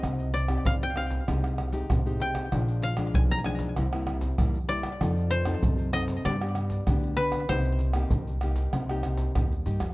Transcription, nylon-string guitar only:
\new Staff \with { instrumentName = "Nylon-string guitar" } { \time 4/4 \key c \minor \tempo 4 = 97 << { <c' ees' g'>8 r16 <c' ees' g'>8. <c' ees' g'>8 <aes ees' g'>8. <aes ees' g'>8 <aes ees' g'>8. | <f aes d'>8. <f aes d'>8. <f aes d'>8 <g bes e'>16 <g bes e'>8. <g bes e'>16 r16 <g bes e'>16 r16 | <c' ees' a'>8. <c' ees' a'>8. <c' ees' a'>8 <b d' g'>16 <b d' g'>8. <b d' g'>4 | <bes ees' g'>8. <bes ees' g'>8. <bes ees' g'>8. <bes ees' g'>8. <bes ees' g'>16 r16 <bes ees' g'>16 r16 | } \\ { c4 g,4 c4 c4 | bes,4 f,4 c4 g,4 | f4 c4 g4 d4 | c4 g,4 c4 g,4 | } >> }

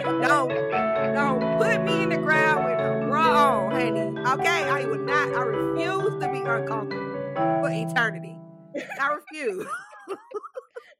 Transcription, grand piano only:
\new Staff \with { instrumentName = "Grand piano" } { \time 4/4 \key e \dorian \tempo 4 = 131 b'8 r8 cis''8 a'8 cis''8 r8 b'8 cis''8 | b'8 r8 cis''8 a'8 cis''8 r8 b'8 cis''8 | b'8 r4 g'8 cis''8 r8 b'8 cis''8 | b'8 r4 g'8 cis''8 r8 b'8 cis''8 |
cis''8 r2. r8 | }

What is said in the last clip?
Don't, don't put me in the ground with no bra on, honey. Okay, I would not. I refuse to be uncomfortable for eternity. I refuse.